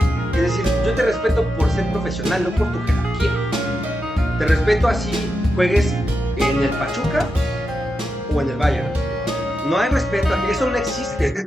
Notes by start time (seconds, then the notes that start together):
Already playing: G#4
0.01 A#1 C#3 F3 G#3 C4 F4, kick, closed hi-hat
0.17 A#4
0.33 A#1 A#3 C5, kick, closed hi-hat
0.48 G#4
0.63 A#1 C#4 G4, snare, closed hi-hat
0.97 D#4 F4, closed hi-hat
1.13 D#4
1.28 A#1 C#4, kick, closed hi-hat
1.60 A#1 C#3 F3 G#3 G4 C5, kick, closed hi-hat
1.93 closed hi-hat
2.23 G#4, snare, closed hi-hat
2.53 E4
2.57 A#2 F4, kick, closed hi-hat
2.74 G4
2.87 A#1 F4, kick, closed hi-hat
3.04 G#4
3.19 A#1 A#3 A#4, kick, closed hi-hat
3.35 G4
3.52 C#4 F4, snare, closed hi-hat
3.83 C#4 D#4, closed hi-hat
4.02 D#4
4.16 A#1 F4, kick, closed hi-hat
4.48 A#1 G4, kick, closed hi-hat
4.80 C#3 F3 G#3 C4, kick, closed hi-hat
5.12 G#4, snare, closed hi-hat
5.44 A#1, kick, closed hi-hat
5.76 A#1 C#3 F3 G#3 C4 F4, kick, closed hi-hat
6.07 A#1 A#3, snare, closed hi-hat
6.39 A#1 C#4 G#4, snare, closed hi-hat
6.56 C#4
6.71 D#4 F4, closed hi-hat
6.86 G#4, snare
7.03 A#1 A#3, mid tom
7.20 floor tom
7.35 A#1 C#4 F4, kick, crash
7.67 C4, closed hi-hat
7.99 A#3 G#4, snare, closed hi-hat
8.31 A#2, kick, closed hi-hat
8.62 A#1 C4 F4, kick, closed hi-hat
8.95 A#1 A#3 C#4, kick, closed hi-hat
9.27 C#4 D#4, snare, closed hi-hat
9.58 D#4, closed hi-hat
9.91 A#1 C#4, kick, closed hi-hat
10.23 A#1 D#4 F4, kick, closed hi-hat
10.55 C#4, closed hi-hat
10.87 C4 G#4, snare, closed hi-hat
11.19 A#1, kick, closed hi-hat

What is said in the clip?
Es decir, yo te respeto por ser profesional, no por tu jerarquía. Te respeto así, juegues en el Pachuca o en el Bayern. No hay respeto, eso no existe.